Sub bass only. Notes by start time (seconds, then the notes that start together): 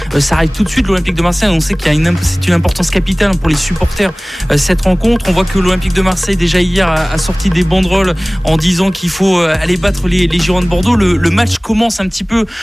Already playing: F#1
0.15 F1
0.41 E1
0.55 F#1
1.19 F#1
2.04 F#2
2.69 E1
4.40 E1
5.69 E1
6.12 E1
7.01 D#1
7.27 D1
7.40 G#1
8.26 E1
9.54 F#1
10.83 F#2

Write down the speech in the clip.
euh, ça arrive tout de suite l'Olympique de Marseille. On sait qu'il y a une, c'est une importance capitale pour les supporters euh, cette rencontre. On voit que l'Olympique de Marseille déjà hier a, sorti des banderoles en disant qu'il faut euh, aller battre les, les Girondins de Bordeaux. Le, le, match commence un petit peu